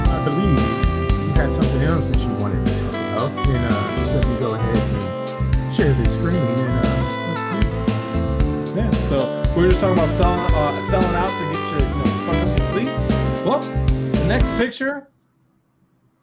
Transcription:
<<
  \new Staff \with { instrumentName = "Marimba" } { \time 4/4 \key g \major \tempo 4 = 115 g''2. r4 | r1 | r1 | r1 |
r1 | r1 | r1 | }
  \new Staff \with { instrumentName = "Synth keys" } { \time 4/4 \key g \major << { r1 | r1 | r2 r8 a''8 g''8 e''8 | r1 |
r1 | r1 | r1 | } \\ { <c c' e' g' d''>4. r4 <c' e' g' b'>4 r8 | <g, b fis' g' d''>4. r2 <b fis' g' d''>8 | <c a ees' g' c''>4. r2 <a, a c' e' c''>8~ | <a, a c' e' c''>4 r2 r8 <a c' e' c''>8 |
<d a d' fis' c''>4. r2 <a d' fis' c''>8 | <g, g d' fis' b'>4. r2 <g d' fis' b'>8 | <c a ees' g' c''>4. r2 <a, a c' e' c''>8 | } >> }
  \new Staff \with { instrumentName = "Tenor saxophone" } { \time 4/4 \key g \major g'2. r4 | r4. e'8 \tuplet 3/2 { d'8 fis'8 e'8 fis'8 e'8 d'8 } | \tuplet 3/2 { c'8 a8 b8 c'8 c'4~ } c'16 r4. r16 | \tuplet 3/2 { c'4 e'8~ e'8 b'4 a'8 e'8 c'8~ } c'4~ |
c'16 r4 r16 d'8. c'16 e'16 fis'16 e'16 d'16 a'16 b'16~ | b'8. a'8. b'8 g'8 e'16 fis'8 g'16 e'16 d'16 | ees'16 g'16 ees'16 d'16 ees'16 c'4 r8. d'8 e'8 | }
  \new Staff \with { instrumentName = "Overdriven electric guitar" } { \clef bass \time 4/4 \key g \major <c g c'>4 <c g c'>4 <c g c'>4. <g c'>8 | <g, d g>2 <g, d g>4. <d g>8 | <c g c'>2 <c g c'>4. <e a>8 | <a, e a>2 <a, e a>4. <e a>8 |
<d a d'>2 <d a d'>4. <a d'>8 | <g, d g>2 <g, d g>4. <d g>8 | <c g c'>2 <c g c'>4. <e a>8 | }
  \new Staff \with { instrumentName = "Fingered electric bass" } { \clef bass \time 4/4 \key g \major c,16 r8 d,8 r16 e,8 g,8 d,8 c,8 fis,,8 | g,,16 r8 b,,16 g,,8 r4 d,8 g,16 r16 d,16 b,,16 | c,16 r8 b,,16 c,8 r8. c,16 c8 c,8 a,,8~ | a,,16 r8 a,,16 c,8 r4 a,,8 a,16 r16 e,16 cis,16 |
d,16 r8 c,16 b,,8 r8 c,16 c,16 r16 a,16 a,,8 fis,,16 r16 | g,,16 r8 b,,16 g,,8 r4 d,8 g,16 r16 d,16 b,,16 | c,16 r8 b,,16 c,8 r8. c,16 c8 c,8 a,,8 | }
  \new DrumStaff \with { instrumentName = "Drums" } \drummode { \time 4/4 <hh bd>8 hh8 <hh sn tamb>8 <hh bd>8 <hh bd>8 <hh bd>8 <hh sn tamb>8 hho8 | <hh bd>8 hh8 <hh sn>8 hh8 hh8 <hh bd>8 <hh sn>8 hho8 | <hh bd>8 hh8 <hh sn>8 hh8 hh8 <hh bd>8 <hh sn>8 <hho bd>8 | hh8 hh8 <hh sn>8 hh8 hh8 <hh bd>8 <hh sn>8 hho8 |
<hh bd>8 hh8 <hh sn>8 hh8 <hh bd>8 <hh bd>8 <hh sn>8 <hh bd>8 | <hh bd>8 hh8 <hh sn>8 hh8 hh8 <hh bd>8 <hh sn>8 hho8 | <hh bd>8 hh8 <hh sn tamb>8 hh8 hh8 <hh bd>8 <hh sn tamb>8 <hho bd>8 | }
>>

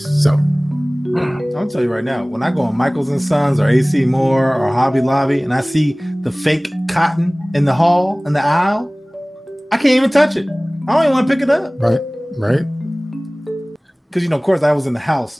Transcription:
<<
  \new Staff \with { instrumentName = "Marimba" } { \time 5/4 \key e \minor \tempo 4 = 89 r2 b'4 r2 | r2 e''4 r2 | r2 d''4 r2 | r2 c''4 r4. a'8 | }
  \new Staff \with { instrumentName = "Marimba" } { \time 5/4 \key e \minor d8 fis8 b8 fis'4 fis'8 b8 fis8 b8 fis8 | d8 fis8 e'8 fis'4 fis'8 e'8 fis8 d'8 fis8 | e8 g8 d'8 g'4 g'8 d''8 g'8 d'8 g8 | e8 b8 c'8 b'4 b'8 e8 a8 cis'4 | }
>>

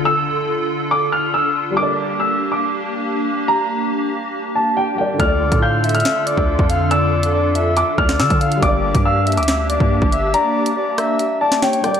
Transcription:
<<
  \new Staff \with { instrumentName = "Grand piano" } { \time 4/4 \key g \dorian \tempo 4 = 140 e'''2 d'''8 f'''8 e'''4 | d'''4 e'''8. d'''2~ d'''16 | bes''2~ bes''8 a''8 g''8 g''8 | f'''4 g'''8. f'''2~ f'''16 |
e'''2 d'''8 f'''8 e'''4 | d'''4 e'''8. d'''2~ d'''16 | bes''2~ bes''8 a''8 g''8 g''8 | }
  \new Staff \with { instrumentName = "Soft synth lead" } { \time 4/4 \key g \dorian r1 | r1 | r1 | d''4 f''8 e''4 d''4 f''8 |
d''4 d''8 e''4 d''4 f''8 | d''4 f''8 e''4 d''4 e''8 | d''4 d''8 e''4 d''8 cis''8 d''8 | }
  \new Staff \with { instrumentName = "Grand piano" } { \time 4/4 \key g \dorian <d a f' d''>1 | <g g' bes' d''>1~ | <g g' bes' d''>2.~ <g g' bes' d''>8 <g g' bes' d''>8 | <d a f' d''>1~ |
<d a f' d''>1 | <g g' bes' d''>1~ | <g g' bes' d''>2.~ <g g' bes' d''>8 <g g' bes' d''>8 | }
  \new Staff \with { instrumentName = "Analog synth pad" } { \time 4/4 \key g \dorian <d d' f' a'>1 | <bes g'>1~ | <bes g'>1 | <d d' f' a'>1~ |
<d d' f' a'>1 | <bes d' g'>1~ | <bes d' g'>1 | }
  \new Staff \with { instrumentName = "808-style bass" } { \clef bass \time 4/4 \key g \dorian r1 | r1 | r1 | d,8 cis,16 a,4~ a,16 r8. d,8 f,8.~ |
f,2~ f,16 r16 d,8 d16 d8. | g,,8. g,4 d,4 g,8 g,,8. | r1 | }
  \new DrumStaff \with { instrumentName = "Drums" } \drummode { \time 4/4 r4 r4 r4 r4 | r4 r4 r4 r4 | r4 r4 r4 r4 | <hh bd>8. <hh bd>16 r8 hh32 hh32 hh32 hh32 <hh sn>8 hh16 bd16 r16 bd16 hh8 |
hh8. hh16 r8 hh8 hh8 bd16 <hh sn>16 sn16 <hh bd>16 hh16 hh16 | <hh bd>8. <hh bd>16 r8 hh32 hh32 hh32 hh32 <hh sn>8 hh16 bd16 r16 bd16 hh8 | hh8. hh16 r8 <hh ss>8 hh8. <hh sn>16 sn16 hh16 <hh ss>16 hh16 | }
>>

